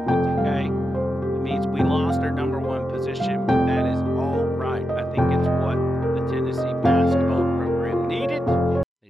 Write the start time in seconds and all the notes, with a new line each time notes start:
0.07 F1 F2 G5
0.37 G3 F5
0.65 G4
0.94 C5
1.22 G4
1.51 G3 F5
1.79 F1 F2 G5
2.09 F5
2.38 G4
2.64 C5
2.94 G4
3.20 G3 F5
3.48 F1 F2 G5
3.77 D#5
4.05 G4
4.33 A#4
4.61 G4
4.89 D#5
5.17 F1 F2 G5
5.46 D#5
5.73 G4
6.02 A#4
6.30 G4
6.58 D#5
6.84 F1 F2 F5
7.11 C#5
7.38 F4
7.66 A#4
7.92 F4
8.21 C#5
8.47 F1 F2 F5
8.75 C#5